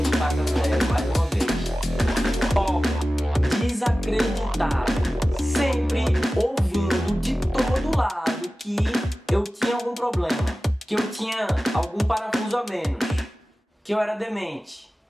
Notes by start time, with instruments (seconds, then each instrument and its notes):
Already playing: wobble bass D2
0.05 snare, shaker
0.13 snare, closed hi-hat, ride, shaker
0.30 closed hi-hat, ride
0.47 closed hi-hat, ride, shaker
0.56 snare
0.64 closed hi-hat, ride, shaker
0.73 snare
0.81 wobble bass B1, snare, closed hi-hat, ride, shaker
0.90 kick
0.98 snare, closed hi-hat, ride, shaker
1.15 kick, closed hi-hat, ride, shaker
1.32 kick, closed hi-hat, ride
1.40 snare, shaker
1.49 wobble bass E1, snare, closed hi-hat, ride, shaker
1.66 closed hi-hat, ride, shaker
1.83 closed hi-hat, ride, shaker
2.00 kick, snare, closed hi-hat, ride, shaker
2.08 snare
2.17 snare, closed hi-hat, ride, shaker
2.25 snare
2.34 closed hi-hat, ride, shaker
2.42 snare, shaker
2.51 wobble bass E1, kick, closed hi-hat
2.68 wobble bass D2, closed hi-hat
2.84 snare, closed hi-hat
3.01 closed hi-hat
3.18 closed hi-hat
3.35 kick, closed hi-hat
3.44 snare
3.52 snare, closed hi-hat
3.61 kick
3.69 closed hi-hat
3.86 wobble bass F#1, kick, closed hi-hat
4.03 closed hi-hat
4.20 snare, closed hi-hat
4.37 closed hi-hat
4.45 wobble bass F1
4.54 closed hi-hat
4.71 wobble bass E1, kick, closed hi-hat
4.88 snare, closed hi-hat
4.96 kick
5.05 wobble bass E1, snare, closed hi-hat
5.22 wobble bass E1, kick, closed hi-hat
5.39 wobble bass D2, closed hi-hat
5.56 snare, closed hi-hat
5.73 closed hi-hat
5.90 closed hi-hat
6.07 kick, closed hi-hat
6.15 snare
6.24 snare, closed hi-hat
6.32 kick
6.40 closed hi-hat
6.57 kick, closed hi-hat
6.74 wobble bass E2, closed hi-hat
6.91 snare, closed hi-hat
7.08 wobble bass E1, closed hi-hat
7.25 closed hi-hat
7.42 kick, closed hi-hat
7.59 snare, closed hi-hat
7.68 kick
7.76 snare, closed hi-hat
7.93 kick, closed hi-hat
8.10 closed hi-hat
8.27 snare, closed hi-hat
8.44 closed hi-hat
8.61 closed hi-hat
8.78 kick, closed hi-hat
8.86 snare
8.95 snare, closed hi-hat
9.03 kick
9.12 closed hi-hat
9.29 kick, closed hi-hat
9.46 closed hi-hat
9.63 snare, closed hi-hat
9.80 closed hi-hat
9.96 closed hi-hat
10.13 kick, closed hi-hat
10.30 snare, closed hi-hat
10.39 kick
10.47 snare, closed hi-hat
10.64 kick, closed hi-hat
10.81 closed hi-hat
10.98 snare, closed hi-hat
11.15 closed hi-hat
11.32 closed hi-hat
11.49 kick, closed hi-hat
11.58 snare
11.66 snare, closed hi-hat
11.74 kick
11.83 closed hi-hat
12.00 kick, closed hi-hat
12.17 closed hi-hat
12.34 snare, closed hi-hat
12.51 closed hi-hat
12.68 closed hi-hat
12.85 kick, closed hi-hat
13.01 snare, closed hi-hat
13.10 kick
13.18 snare, closed hi-hat